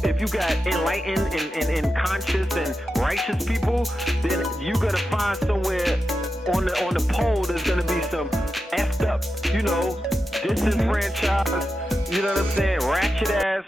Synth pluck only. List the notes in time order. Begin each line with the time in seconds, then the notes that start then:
0.05 D5
0.86 D5
1.16 E5
1.61 D5
1.84 E5
2.66 D5
2.88 F#5
3.18 F#5
3.63 F#5
4.45 B5
4.75 B5
5.19 B5
5.42 C#5
6.24 B4
6.46 D5
6.76 D5
7.21 D5
8.03 D5
8.33 E5
8.78 D5
9.00 C#5
9.82 B4
10.04 C#5
10.34 C#5
10.79 C#5
11.61 C#5
11.91 B4
12.36 A4
12.58 C#5
13.40 B4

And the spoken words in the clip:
if you got enlightened and, and, and conscious and righteous people, then you're gonna find somewhere on the on the pole there's gonna be some effed up, you know, Mm-hmm. disenfranchised, you know what I'm saying, ratchet ass,